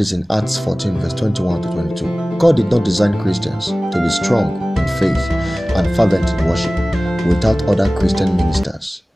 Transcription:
0.40 C3 B3 E4 G4 B4 C5 E5
0.54 B3 E4 G4 B4 C5 E5
0.67 muted cavaquinho stroke
0.79 B4 C5 E5
0.95 G2 C3 B3 E4 G4 B4 C5 E5
1.09 B4 C5 E5
1.34 B4 C5 E5
1.49 F3 C4 E4 F4 A4 C5 E5
1.63 A4 C5 E5
1.75 C4 E4 A4, muted cavaquinho stroke
1.89 C4 E4 A4
2.04 C3 F3 F4 A4 C5 E5
2.18 A4 C5 E5
2.30 C4 E4 F4 A4 C5 E5
2.42 F3 A4 C5 E5
2.58 F3 C4 D4 A4 C5 F5
2.72 C4 D4 A4 C5 F5
2.85 muted cavaquinho stroke
2.97 A4 C5 F5
3.13 A2 F3 C4 D4 A4 C5 F5
3.27 A4 C5 F5
3.52 A4 C5 F5
3.67 G3 B3 D4 A4 B4 G5
3.82 A4 B4 G5
3.93 F5, muted cavaquinho stroke
4.07 B3 D4 A4
4.21 D3 G3 D4 A4 B4 G5
4.36 A4 B4 G5
4.47 B3 D4 A4 B4 G5
4.60 G3 A4 B4 G5
4.75 C3 G3 B3 E4 B4 C5 E5, kick, cross-stick, ride
4.90 B4 C5 E5
5.02 muted cavaquinho stroke, cross-stick, ride
5.15 G3 B3 E4 B4 C5 E5, kick, ride
5.30 G2 E3 E4 B4 C5 E5, kick, cross-stick, ride
5.44 G3 B3 E4 B4 C5 E5
5.56 D5, muted cavaquinho stroke, ride
5.68 C4 E4 A4 B4 C5 E5, kick, cross-stick, ride
5.84 F3 F4 A4 C5 E5, kick, ride
5.98 A4 C5 E5, cross-stick
6.10 ride
6.22 C4 E4 A4 C5 E5, kick, ride
6.38 C3 F3 E5, kick, cross-stick, ride
6.52 F3 C4 E4 A4 C5 E5
6.64 F4 A4 C5 E5, cross-stick, ride
6.76 C4 D4 A4 C5 E5, kick, ride
6.92 F3 D4 A4 C5 F5, kick, cross-stick, ride
7.05 A4 C5 F5
7.18 muted cavaquinho stroke, cross-stick, ride
7.30 C4 D4 A4 C5 F5, kick, ride
7.45 D3 F3 D4 A4 C5 F5, kick, cross-stick, ride
7.59 C4 D4 A4 C5 F5
7.72 muted cavaquinho stroke, ride
7.84 B3 D4 A4 C5 F5, kick, cross-stick, ride
8.00 G3 D4 A4 B4 G5, kick, ride
8.14 A4 B4 G5, cross-stick
8.27 ride
8.38 B3 D4 A4 B4 G5, kick, ride
8.54 D3 G3, kick, cross-stick, ride

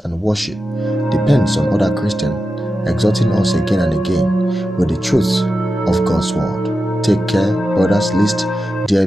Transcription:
0.04 A#2 G#3 C#4 D#4 C5
2.26 A#2 F#3 F4 C#5
4.48 A#2 D#4 A4
6.70 F3 C5

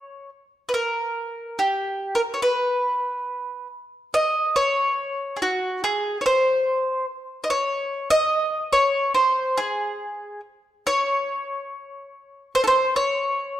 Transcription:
Already playing: C#5
0.69 B4
0.74 A#4
1.59 G4
2.15 A#4
2.34 C#5
2.42 B4
4.14 D#5
4.56 C#5
5.36 G#4
5.42 F#4
5.84 G#4
6.21 C#5
6.26 C5
7.44 D#5
7.50 C#5
8.10 D#5
8.73 C#5
9.14 C5
9.57 G#4
10.87 C#5
12.55 C5
12.64 A4 C5
12.96 C#5

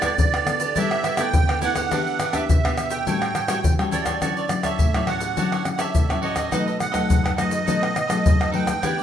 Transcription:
Already playing: G3 D5
0.01 B3 E4 G4 A4 B4 D5, pandeiro, tamborim, shaker, surdo
0.18 D3, pandeiro, shaker, surdo
0.33 G4 B4 D5, pandeiro, tamborim, shaker, surdo
0.46 B3 E4 A4, pandeiro, tamborim, shaker
0.60 G4 B4 D5, pandeiro, shaker
0.75 G3 B3 E4 G4 A4 B4 D5 E5, pandeiro, shaker, surdo
0.91 pandeiro, tamborim, shaker
1.03 E4 G4 B4 D5, pandeiro, tamborim, shaker
1.17 B3 E4 G4 A4 B4 D5 G5, pandeiro, tamborim, shaker
1.33 D3, pandeiro, shaker, surdo
1.47 G4 B4 D5, pandeiro, tamborim, shaker, surdo
1.61 B3 E4 G4 A4 B4 D5 F#5, pandeiro, shaker, surdo
1.75 G4 B4 D5, pandeiro, tamborim, shaker, surdo
1.91 E3 B3 D4 G4 B4 E5, pandeiro, tamborim, shaker, surdo
2.07 pandeiro, shaker
2.19 D4 G4 B4 E5, pandeiro, tamborim, shaker
2.33 B3 D4 G4 B4 E5, pandeiro, tamborim, shaker, surdo
2.49 B2, pandeiro, shaker, surdo
2.64 B3 D4 G4 B4 E5, pandeiro, tamborim, shaker, surdo
2.78 pandeiro, tamborim, shaker
2.90 G4 B4 E5 G5, pandeiro, shaker
3.06 A2 G3 C#4 E4 F#4 A4 C#5 G5, pandeiro, shaker, surdo
3.22 pandeiro, tamborim, shaker
3.35 E4 A4 C#5 G5, pandeiro, tamborim, shaker
3.47 G3 C#4 E4 F#4 A4 C#5 G5, pandeiro, tamborim, shaker
3.64 E3, pandeiro, shaker, surdo
3.78 G3 C#4 F#4 A4 C#5 G5, pandeiro, tamborim, shaker, surdo
3.91 E4 A4 C#5 D5 G5, pandeiro, shaker, surdo
4.05 A4 C#5 G5, pandeiro, tamborim, shaker, surdo
4.21 D3 F#3 C#4 E4 F#4 A4 C#5 D5, pandeiro, tamborim, shaker, surdo
4.37 A4 C#5 D5, pandeiro, shaker
4.49 F#3 C#4 E4, muted cavaquinho stroke, pandeiro, tamborim, shaker
4.63 A4 C#5 D5 E5, pandeiro, tamborim, shaker, surdo
4.79 A2, pandeiro, shaker, surdo
4.94 F#3 C#4 E4 A4 C#5 D5, pandeiro, tamborim, shaker, surdo
5.07 F#4 A4 C#5 D5 F#5, pandeiro, tamborim
5.21 pandeiro, shaker
5.37 D3 F#3 C#4 E4 F#4 A4 C#5 D5, pandeiro, shaker, surdo
5.52 A4 C#5 D5, pandeiro, tamborim, shaker
5.64 F#3 C#4 E4, muted cavaquinho stroke, pandeiro, tamborim, shaker
5.73 F#5
5.78 A4 C#5 D5 E5, pandeiro, tamborim, shaker
5.94 A2, pandeiro, shaker, surdo
6.09 F#3 C#4 E4 A4 C#5 D5, pandeiro, tamborim, shaker, surdo
6.22 F#4 A4 C#5 D5 D#5, pandeiro
6.35 A4 C#5 D5, pandeiro, tamborim, shaker, surdo
6.51 B2 F#3 A3 D#4 A4 B4 D#5, pandeiro, tamborim, shaker, surdo
6.66 A4 B4 D#5, pandeiro, shaker
6.79 F#5, muted cavaquinho stroke, pandeiro, tamborim, shaker
6.92 F#3 A3 D#4 A4 B4 D#5, pandeiro, tamborim, shaker, surdo
7.09 F#2, pandeiro, shaker, surdo
7.23 A4 B4 D#5, pandeiro, tamborim, shaker, surdo
7.36 F#3 A3 D#4 A4 B4 D#5, pandeiro, tamborim, shaker
7.51 pandeiro, shaker
7.66 B2 F#3 A3 D#4 A4 B4 D#5, pandeiro, shaker, surdo
7.81 A4 B4 D#5, pandeiro, tamborim, shaker
7.94 muted cavaquinho stroke, pandeiro, tamborim, shaker
8.07 F#3 A3 D#4 A4 B4 D#5, pandeiro, tamborim, shaker
8.25 F#2, pandeiro, shaker, surdo
8.40 A4 B4 D#5, pandeiro, tamborim, shaker, surdo
8.52 F#3 A3 D#4 A4 B4 D#5 G5, pandeiro
8.66 A4 B4 D#5, pandeiro, tamborim, shaker, surdo
8.82 E3 B3 D4 E4 G4 B4 D5, pandeiro, tamborim, shaker, surdo
8.98 G4 B4 D5, pandeiro, shaker

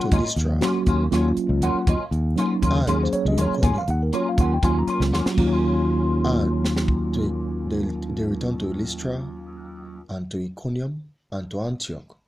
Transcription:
Already playing: F#3 A#3 C#4 F4 F#5
0.12 D#2 F#3 A#3 C#4 F4 D#5, kick, closed hi-hat
0.24 muted fretless electric bass stroke
0.36 D#2, closed hi-hat
0.61 F#3 A#3 C#4 F4 F#4, snare, closed hi-hat
0.86 D#2 A#3 C#4 F4, kick, closed hi-hat
1.11 D#2 F#3 A#3 C#4 F4, snare, closed hi-hat
1.37 muted fretless electric bass stroke, closed hi-hat
1.49 C#2
1.61 D#2 F#3 A#3 C#4 F4 F#5, closed hi-hat
1.74 muted fretless electric bass stroke
1.87 D#2 F#3 A#3 C#4 F4 D#5, kick, closed hi-hat
1.99 muted fretless electric bass stroke
2.11 D#2, closed hi-hat
2.36 F#3 A#3 C#4 D#4 F4, closed hi-hat
2.62 D#2 A#3 C#4 F4, kick, closed hi-hat
2.87 D#2 F#3 A#3 C#4 F4 G#4, closed hi-hat
3.03 C5
3.12 C#5, muted fretless electric bass stroke, closed hi-hat
3.25 C#2 D#5
3.38 D#2 F#3 A#3 C#4 F4 C#5, closed hi-hat
3.50 muted fretless electric bass stroke
3.63 D#2 F#3 A#3 C#4 F4 G#5, kick, closed hi-hat
3.76 F5, muted fretless electric bass stroke
3.88 D#2 F#5, closed hi-hat
4.03 A#4
4.13 F#3 A#3 C#4 F4 C#5, closed hi-hat
4.29 F5
4.38 D#2 A#3 C#4 F4 F#5, kick, closed hi-hat
4.54 G5
4.62 D#2 F#3 A#3 C#4 F4 G#5, kick, closed hi-hat
4.79 A#5
4.87 A#3 C#4 F4 C6, muted fretless electric bass stroke, closed hi-hat
5.00 C#2, snare
5.12 D#2 F#3 A#3 C#4 F4, snare
5.26 muted fretless electric bass stroke, snare
5.31 F#3
5.37 D#2 A#3 C#4 F4, kick, crash
5.46 C#4
5.52 F4
6.65 snare
6.76 snare
6.88 kick

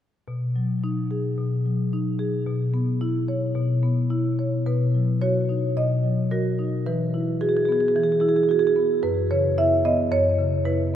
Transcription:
0.28 B2
0.56 F#3
0.84 D#4
1.11 G#4
1.38 B2
1.66 F#3
1.93 D#4
2.19 G#4
2.46 B2
2.74 B3
3.01 E4
3.28 C#5
3.55 B2
3.83 B3
4.10 E4
4.39 C#5
4.66 B2 B4
4.94 F#3
5.21 F#4 C#5
5.49 D#4
5.77 B2 D#5
6.04 F#3
6.31 F#4 A#4
6.59 D#4
6.86 E3 B4
7.14 E4
7.41 F#4 G#4
7.49 G#4
7.57 G#4
7.65 B3 G#4
7.72 G#4
7.80 G#4
7.88 G#4
7.95 E3 G#4
8.03 G#4
8.12 G#4
8.20 E4 G#4
8.29 G#4
8.36 G#4
8.43 G#4
8.49 F#4 G#4
8.59 G#4
8.67 G#4
8.76 B3
9.03 F#2 B4
9.31 C#3 C#5
9.58 E4 E5
9.85 B3 D#5
10.12 F#2 C#5
10.39 C#3
10.65 E4 B4

